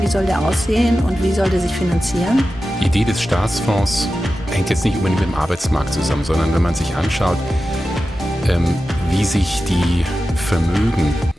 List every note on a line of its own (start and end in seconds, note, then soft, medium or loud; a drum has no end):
0.00 9.32 D4 medium
0.00 1.88 F4 medium
0.00 1.88 A4 medium
0.00 3.74 F5 medium
0.00 downlifter medium
0.06 0.38 D2 loud
0.06 0.38 A3 medium
0.06 0.38 D4 medium
0.06 0.38 F4 loud
0.06 0.38 F5 loud
0.06 kick loud
0.06 closed hi-hat medium
0.06 shaker soft
0.17 closed hi-hat soft
0.17 shaker soft
0.29 clap soft
0.29 open hi-hat loud
0.29 shaker medium
0.41 0.73 D2 loud
0.41 0.57 A3 medium
0.41 0.57 D4 medium
0.41 0.57 G4 medium
0.41 0.57 G5 medium
0.41 closed hi-hat soft
0.41 shaker soft
0.52 kick loud
0.52 clap loud
0.52 closed hi-hat medium
0.52 shaker soft
0.64 closed hi-hat soft
0.76 1.08 D2 loud
0.76 1.02 A3 medium
0.76 1.02 D4 medium
0.76 1.02 F4 medium
0.76 1.02 F5 medium
0.76 open hi-hat loud
0.76 shaker medium
0.87 closed hi-hat soft
0.87 shaker soft
0.99 kick loud
0.99 closed hi-hat medium
0.99 shaker soft
1.10 1.43 D2 loud
1.10 1.27 A3 medium
1.10 1.27 D4 medium
1.10 1.27 F4 medium
1.10 1.27 F5 medium
1.10 closed hi-hat soft
1.10 shaker soft
1.22 open hi-hat loud
1.22 shaker medium
1.34 closed hi-hat soft
1.34 shaker soft
1.45 1.90 D2 loud
1.45 1.89 A3 medium
1.45 1.89 D4 medium
1.45 1.89 F4 loud
1.45 1.89 F5 loud
1.45 kick loud
1.45 clap loud
1.45 closed hi-hat medium
1.45 shaker soft
1.57 closed hi-hat soft
1.69 open hi-hat loud
1.69 shaker medium
1.80 closed hi-hat soft
1.80 shaker soft
1.92 2.24 A#1 loud
1.92 2.24 F3 medium
1.92 2.24 G3 medium
1.92 2.24 A#3 medium
1.92 2.24 D4 medium
1.92 2.24 G4 loud
1.92 9.32 G4 medium
1.92 5.60 A#4 medium
1.92 2.24 G5 loud
1.92 kick loud
1.92 closed hi-hat medium
1.92 shaker soft
2.03 closed hi-hat soft
2.03 shaker soft
2.15 open hi-hat loud
2.15 shaker medium
2.27 2.59 A#1 loud
2.27 2.43 F3 medium
2.27 2.43 G3 medium
2.27 2.43 A#3 medium
2.27 2.43 D4 medium
2.27 2.43 A#4 medium
2.27 2.43 A#5 medium
2.27 closed hi-hat soft
2.27 shaker soft
2.38 kick loud
2.38 clap loud
2.38 closed hi-hat medium
2.38 shaker soft
2.50 closed hi-hat soft
2.62 2.94 A#1 loud
2.62 2.88 F3 medium
2.62 2.88 G3 medium
2.62 2.88 A#3 medium
2.62 2.88 D4 medium
2.62 2.88 G4 medium
2.62 2.88 G5 medium
2.62 open hi-hat loud
2.62 shaker medium
2.73 closed hi-hat soft
2.73 shaker soft
2.85 kick loud
2.85 closed hi-hat medium
2.85 shaker soft
2.96 3.29 A#1 loud
2.96 3.13 F3 medium
2.96 3.13 G3 medium
2.96 3.13 A#3 medium
2.96 3.13 D4 medium
2.96 3.13 G4 medium
2.96 3.13 G5 medium
2.96 closed hi-hat soft
2.96 shaker soft
3.08 open hi-hat loud
3.08 shaker medium
3.20 closed hi-hat soft
3.20 shaker soft
3.31 3.76 A#1 loud
3.31 3.75 F3 medium
3.31 3.75 G3 medium
3.31 3.75 A#3 medium
3.31 3.75 D4 medium
3.31 3.75 G4 loud
3.31 3.75 G5 loud
3.31 kick loud
3.31 clap loud
3.31 closed hi-hat medium
3.31 shaker soft
3.43 closed hi-hat soft
3.55 open hi-hat loud
3.55 shaker medium
3.66 closed hi-hat soft
3.66 shaker soft
3.78 4.10 A#1 loud
3.78 4.10 F3 medium
3.78 4.10 G3 medium
3.78 4.10 A#3 medium
3.78 4.10 D4 medium
3.78 4.10 G4 loud
3.78 9.32 E5 medium
3.78 4.10 G5 loud
3.78 kick loud
3.78 closed hi-hat medium
3.78 shaker soft
3.90 closed hi-hat soft
3.90 shaker soft
4.01 clap soft
4.01 open hi-hat loud
4.01 shaker medium
4.13 4.45 A#1 loud
4.13 4.29 F3 medium
4.13 4.29 G3 medium
4.13 4.29 A#3 medium
4.13 4.29 D4 medium
4.13 4.29 A#4 medium
4.13 4.29 A#5 medium
4.13 closed hi-hat soft
4.13 shaker soft
4.24 kick loud
4.24 clap loud
4.24 closed hi-hat medium
4.24 shaker soft
4.36 closed hi-hat soft
4.48 4.80 A#1 loud
4.48 4.74 F3 medium
4.48 4.74 G3 medium
4.48 4.74 A#3 medium
4.48 4.74 D4 medium
4.48 4.74 G4 medium
4.48 4.74 G5 medium
4.48 open hi-hat loud
4.48 shaker medium
4.59 closed hi-hat soft
4.59 shaker soft
4.71 kick loud
4.71 closed hi-hat medium
4.71 shaker soft
4.82 5.04 A#1 loud
4.82 4.99 F3 medium
4.82 4.99 G3 medium
4.82 4.99 A#3 medium
4.82 4.99 D4 medium
4.82 4.99 G4 medium
4.82 4.99 G5 medium
4.82 closed hi-hat soft
4.82 shaker soft
4.94 open hi-hat loud
4.94 shaker medium
5.06 5.15 A#1 loud
5.06 5.16 F3 medium
5.06 5.16 G3 medium
5.06 5.16 A#3 medium
5.06 5.16 D4 medium
5.06 5.16 A#4 medium
5.06 5.16 A#5 medium
5.06 closed hi-hat soft
5.06 shaker soft
5.17 5.31 A#1 loud
5.17 5.34 F3 medium
5.17 5.34 G3 medium
5.17 5.34 A#3 medium
5.17 5.34 D4 medium
5.17 5.34 A#4 loud
5.17 5.34 A#5 loud
5.17 kick loud
5.17 clap loud
5.17 closed hi-hat medium
5.17 shaker soft
5.29 closed hi-hat soft
5.41 open hi-hat loud
5.41 shaker medium
5.52 closed hi-hat soft
5.52 shaker soft
5.64 5.97 C2 loud
5.64 5.96 E3 medium
5.64 5.96 G3 medium
5.64 5.96 C4 medium
5.64 5.96 D4 medium
5.64 5.96 G4 loud
5.64 9.32 C5 medium
5.64 5.96 G5 loud
5.64 kick loud
5.64 closed hi-hat medium
5.64 ride medium
5.64 shaker soft
5.76 closed hi-hat soft
5.76 shaker soft
5.87 open hi-hat loud
5.87 ride medium
5.87 shaker medium
5.99 6.31 C2 loud
5.99 6.15 E3 medium
5.99 6.15 G3 medium
5.99 6.15 C4 medium
5.99 6.15 D4 medium
5.99 6.15 A4 medium
5.99 6.15 A5 medium
5.99 closed hi-hat soft
5.99 shaker soft
6.10 kick loud
6.10 clap loud
6.10 closed hi-hat medium
6.10 ride medium
6.10 shaker soft
6.22 closed hi-hat soft
6.34 6.66 C2 loud
6.34 6.60 E3 medium
6.34 6.60 G3 medium
6.34 6.60 C4 medium
6.34 6.60 D4 medium
6.34 6.60 G4 medium
6.34 6.60 G5 medium
6.34 open hi-hat loud
6.34 ride medium
6.34 shaker medium
6.45 closed hi-hat soft
6.45 shaker soft
6.57 kick loud
6.57 closed hi-hat medium
6.57 ride medium
6.57 shaker soft
6.69 7.01 C2 loud
6.69 6.85 E3 medium
6.69 6.85 G3 medium
6.69 6.85 C4 medium
6.69 6.85 D4 medium
6.69 6.85 G4 medium
6.69 6.85 G5 medium
6.69 closed hi-hat soft
6.69 shaker soft
6.80 open hi-hat loud
6.80 ride medium
6.80 shaker medium
6.92 closed hi-hat soft
6.92 shaker soft
7.03 7.48 C2 loud
7.03 7.47 E3 medium
7.03 7.47 G3 medium
7.03 7.47 C4 medium
7.03 7.47 D4 medium
7.03 7.47 G4 loud
7.03 7.47 G5 loud
7.03 kick loud
7.03 clap loud
7.03 closed hi-hat medium
7.03 ride medium
7.03 shaker soft
7.15 closed hi-hat soft
7.27 open hi-hat loud
7.27 ride medium
7.27 shaker medium
7.38 closed hi-hat soft
7.38 shaker soft
7.50 7.83 C2 loud
7.50 7.82 E3 medium
7.50 7.82 G3 medium
7.50 7.82 C4 medium
7.50 7.82 D4 medium
7.50 7.82 G4 loud
7.50 7.82 G5 loud
7.50 kick loud
7.50 closed hi-hat medium
7.50 ride medium
7.50 shaker soft
7.62 closed hi-hat soft
7.62 shaker soft
7.73 clap soft
7.73 open hi-hat loud
7.73 ride medium
7.73 shaker medium
7.85 8.17 C2 loud
7.85 8.01 E3 medium
7.85 8.01 G3 medium
7.85 8.01 C4 medium
7.85 8.01 D4 medium
7.85 8.01 A4 medium
7.85 8.01 A5 medium
7.85 closed hi-hat soft
7.85 shaker soft
7.96 kick loud
7.96 clap loud
7.96 closed hi-hat medium
7.96 ride medium
7.96 shaker soft
8.08 closed hi-hat soft
8.20 8.52 C2 loud
8.20 8.46 E3 medium
8.20 8.46 G3 medium
8.20 8.46 C4 medium
8.20 8.46 D4 medium
8.20 8.46 G4 medium
8.20 8.46 G5 medium
8.20 open hi-hat loud
8.20 ride medium
8.20 shaker medium
8.31 closed hi-hat soft
8.31 shaker soft
8.43 kick loud
8.43 closed hi-hat medium
8.43 ride medium
8.43 shaker soft
8.54 8.87 C2 loud
8.54 8.71 E3 medium
8.54 8.71 G3 medium
8.54 8.71 C4 medium
8.54 8.71 D4 medium
8.54 8.71 G4 medium
8.54 8.71 G5 medium
8.54 closed hi-hat soft
8.54 shaker soft
8.66 open hi-hat loud
8.66 ride medium
8.66 shaker medium
8.78 closed hi-hat soft
8.78 shaker soft
8.89 9.34 C2 loud
8.89 9.33 E3 medium
8.89 9.33 G3 medium
8.89 9.33 C4 medium
8.89 9.33 D4 medium
8.89 9.33 G4 loud
8.89 9.33 G5 loud
8.89 kick loud
8.89 clap loud
8.89 closed hi-hat medium
8.89 ride medium
8.89 shaker soft
9.01 closed hi-hat soft
9.13 open hi-hat loud
9.13 ride medium
9.13 shaker medium
9.24 closed hi-hat soft
9.24 shaker soft
9.36 9.69 G1 loud
9.36 9.68 A#3 medium
9.36 11.31 D4 medium
9.36 9.68 D4 medium
9.36 11.31 G4 medium
9.36 9.68 G4 loud
9.36 11.31 A#4 medium
9.36 11.31 G5 medium
9.36 9.68 G5 loud
9.36 kick loud
9.36 closed hi-hat medium
9.36 ride medium
9.36 shaker soft
9.48 closed hi-hat soft
9.48 shaker soft
9.59 open hi-hat loud
9.59 ride medium
9.59 shaker medium
9.71 10.03 G1 loud
9.71 9.87 A#3 medium
9.71 9.87 D4 medium
9.71 9.87 A4 medium
9.71 9.87 A5 medium
9.71 closed hi-hat soft
9.71 shaker soft
9.82 kick loud
9.82 clap loud
9.82 closed hi-hat medium
9.82 ride medium
9.82 shaker soft
9.94 closed hi-hat soft
10.06 10.38 G1 loud
10.06 10.32 A#3 medium
10.06 10.32 D4 medium
10.06 10.32 G4 medium
10.06 10.32 G5 medium
10.06 open hi-hat loud
10.06 ride medium
10.06 shaker medium
10.17 closed hi-hat soft
10.17 shaker soft
10.29 kick loud
10.29 closed hi-hat medium
10.29 ride medium
10.29 shaker soft
10.40 10.73 G1 loud
10.40 10.57 A#3 medium
10.40 10.57 D4 medium
10.40 10.57 G4 medium
10.40 10.57 G5 medium
10.40 closed hi-hat soft
10.40 shaker soft
10.52 open hi-hat loud
10.52 ride medium
10.52 shaker medium
10.64 closed hi-hat soft
10.64 shaker soft
10.75 11.20 G1 loud
10.75 11.19 A#3 medium
10.75 11.19 D4 medium
10.75 11.19 G4 loud
10.75 11.19 G5 loud
10.75 kick loud
10.75 clap loud
10.75 closed hi-hat medium
10.75 ride medium
10.75 shaker soft
10.87 closed hi-hat soft
10.99 open hi-hat loud
10.99 ride medium
10.99 shaker medium
11.10 closed hi-hat soft
11.10 shaker soft
11.22 11.31 G1 loud
11.22 11.31 A#3 medium
11.22 11.31 D4 medium
11.22 11.31 G5 loud
11.22 kick loud
11.22 closed hi-hat medium
11.22 ride medium
11.22 shaker soft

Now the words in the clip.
Wie soll der aussehen und wie soll der sich finanzieren? Die Idee des Staatsfonds hängt jetzt nicht unbedingt mit dem Arbeitsmarkt zusammen, sondern wenn man sich anschaut, ähm, wie sich die Vermögen